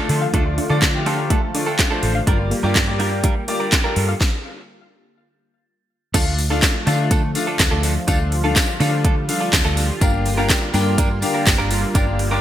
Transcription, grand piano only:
0.00 0.22 A3 medium
0.00 0.22 D4 medium
0.00 0.23 F4 medium
0.00 0.23 A4 loud
0.33 0.59 A3 medium
0.33 0.59 D4 medium
0.33 0.59 F4 medium
0.33 0.59 D5 medium
0.70 0.86 A3 medium
0.70 0.87 D4 medium
0.70 0.87 F4 medium
0.70 0.87 D5 medium
0.94 1.36 A3 medium
0.94 1.36 D4 medium
0.94 1.36 F4 medium
0.94 1.36 G4 loud
1.06 1.17 C6 medium
1.18 1.29 A#5 medium
1.30 1.64 A5 medium
1.54 1.80 A3 medium
1.54 1.80 D4 medium
1.54 1.80 F4 medium
1.54 1.80 D5 medium
1.67 1.78 G5 medium
1.79 2.24 F5 medium
1.91 2.16 A3 medium
1.91 2.16 D4 medium
1.91 2.16 F4 medium
1.91 2.16 C5 medium
2.27 2.52 A#3 medium
2.27 2.52 F4 medium
2.27 2.52 G4 medium
2.27 2.52 D5 loud
2.63 2.80 A#3 medium
2.63 2.80 F4 medium
2.63 2.80 G4 medium
2.63 2.80 D5 loud
2.87 3.29 A#3 medium
2.87 3.29 F4 medium
2.87 3.30 G4 medium
2.87 3.30 D5 loud
3.48 3.73 A#3 medium
3.48 3.73 F4 medium
3.48 3.73 G4 medium
3.48 3.73 D5 loud
3.84 4.09 A#3 medium
3.84 4.10 F4 medium
3.84 4.10 G4 medium
3.84 4.10 A4 loud
6.14 6.39 D4 medium
6.14 6.39 F4 medium
6.14 6.39 A4 medium
6.14 6.40 F5 medium
6.50 6.76 D4 medium
6.50 6.76 F4 medium
6.50 6.76 A4 medium
6.50 6.76 F5 loud
6.87 7.20 D4 medium
6.87 7.20 F4 medium
6.87 7.21 A4 medium
6.87 7.21 F5 medium
7.35 7.85 D4 medium
7.35 7.86 F4 medium
7.35 7.86 A4 medium
7.35 7.86 F5 loud
8.08 8.33 D4 medium
8.08 8.33 F4 medium
8.08 8.33 A4 medium
8.08 8.33 F5 loud
8.44 8.69 D4 medium
8.44 8.69 F4 medium
8.44 8.69 A4 medium
8.44 8.69 F5 loud
8.80 9.14 D4 medium
8.80 9.14 F4 medium
8.80 9.14 A4 medium
8.80 9.14 F5 medium
9.29 9.79 D4 medium
9.29 9.79 F4 medium
9.29 9.79 A4 medium
9.29 9.79 F5 loud
10.01 10.26 D4 medium
10.01 10.26 G4 medium
10.01 10.27 A#4 medium
10.01 10.27 F5 loud
10.37 10.63 D4 medium
10.37 10.63 G4 medium
10.37 10.63 A#4 medium
10.37 10.63 F5 loud
10.74 11.07 D4 medium
10.74 11.07 G4 medium
10.74 11.08 A#4 medium
10.74 11.08 G5 medium
11.22 11.72 D4 medium
11.22 11.73 G4 medium
11.22 11.73 A#4 medium
11.22 11.73 F5 loud
11.95 12.20 D4 medium
11.95 12.20 G4 medium
11.95 12.20 A#4 medium
11.95 12.20 D5 medium
12.31 12.41 D4 medium
12.31 12.41 G4 medium
12.31 12.41 A#4 medium
12.31 12.41 D5 medium

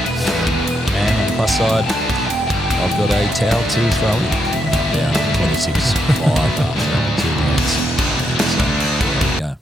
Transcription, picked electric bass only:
0.06 0.25 E1 medium
0.25 0.45 A1 medium
0.47 0.66 E1 medium
0.67 0.86 E1 medium
0.87 1.06 G1 medium
1.08 1.27 E1 medium
1.28 1.47 E1 medium
1.48 1.67 G1 medium
1.68 1.87 E1 medium
1.88 2.07 D2 medium
2.09 2.27 B1 medium
2.28 2.47 E1 medium
2.50 2.69 G1 medium
2.70 2.89 E1 medium
2.89 3.09 E1 medium
3.11 3.29 B1 medium
3.30 3.49 E1 medium
3.51 3.89 D2 loud
3.92 4.29 E1 medium
4.32 4.51 E1 medium
4.53 4.72 E1 medium
4.73 4.92 G1 medium
4.93 5.12 E1 medium
5.13 5.32 D2 medium
5.35 5.53 B1 loud
5.54 5.73 E1 medium
5.75 5.94 G1 medium
5.95 6.14 E1 medium
6.16 6.34 E1 medium
6.36 6.55 B1 medium
6.56 6.75 E1 medium
6.76 7.14 D2 loud
7.17 7.55 E1 medium
7.58 7.77 E1 medium
7.78 7.97 E1 medium
7.99 8.18 G1 loud
8.18 8.37 E1 medium
8.39 8.58 E1 loud
8.60 8.97 D2 loud
9.00 9.19 A1 medium
9.21 9.39 E1 loud

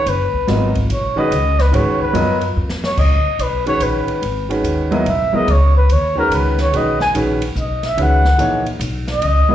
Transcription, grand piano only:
0.47 0.73 F#3 medium
0.47 0.73 B3 medium
0.47 0.73 F4 medium
0.47 0.73 A#4 medium
0.47 0.74 D#5 medium
1.16 1.30 D#3 medium
1.16 1.30 G#3 medium
1.16 1.30 C#4 medium
1.16 1.30 F#4 medium
1.16 1.31 B4 medium
1.72 2.13 D#3 medium
1.72 2.13 G#3 medium
1.72 2.13 C#4 medium
1.72 2.14 F#4 medium
1.72 2.14 B4 medium
2.13 2.39 F#3 medium
2.13 2.39 B3 medium
2.13 2.39 F4 medium
2.13 2.39 A#4 medium
2.13 2.40 D#5 medium
3.66 4.20 D#3 medium
3.66 4.20 G#3 medium
3.66 4.20 C#4 medium
3.66 4.20 F#4 medium
3.66 4.21 B4 medium
4.49 4.89 D#3 medium
4.49 4.89 G#3 medium
4.49 4.89 C#4 medium
4.49 4.89 F#4 medium
4.49 4.90 B4 medium
4.91 5.05 F#3 medium
4.91 5.05 B3 medium
4.91 5.05 E4 medium
4.91 5.05 A#4 medium
4.91 5.05 D#5 medium
5.33 5.46 C#3 medium
5.33 5.46 F#3 medium
5.33 5.46 B3 medium
5.33 5.47 E4 medium
5.33 5.47 A#4 medium
6.15 6.69 D#3 medium
6.15 6.70 G#3 medium
6.15 6.70 C#4 medium
6.15 6.70 F#4 medium
6.15 6.70 B4 medium
6.73 6.98 D#3 medium
6.73 6.98 G#3 medium
6.73 6.98 C#4 medium
6.73 6.98 F#4 medium
6.73 6.98 B4 medium
7.14 7.39 D#3 medium
7.14 7.39 G#3 medium
7.14 7.39 C#4 medium
7.14 7.40 F#4 medium
7.14 7.40 B4 medium
7.97 8.22 D#3 medium
7.97 8.22 G#3 medium
7.97 8.22 C#4 medium
7.97 8.23 F#4 soft
7.97 8.23 B4 medium
8.38 8.63 E3 medium
8.38 8.63 A#3 medium
8.38 8.64 D#4 medium
8.38 8.64 G#4 medium
8.38 8.64 C#5 medium
9.49 9.54 F#3 medium
9.49 9.54 B3 medium
9.49 9.54 E4 medium
9.49 9.54 A#4 medium
9.49 9.54 D#5 medium

